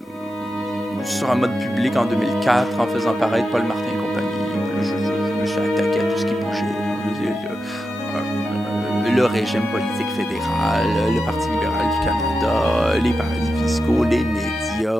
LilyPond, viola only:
\new Staff \with { instrumentName = "Viola" } { \time 4/4 \key gis \minor \tempo 4 = 65 dis'4 cis'4 dis'4 dis'4~ | dis'4 cis'8 dis'8 dis'8 e'8 dis'4 | b8 cis'8 dis'4 b4 cis'4 | dis'8 dis'8 cis'8 b8 ais4 dis'4 | }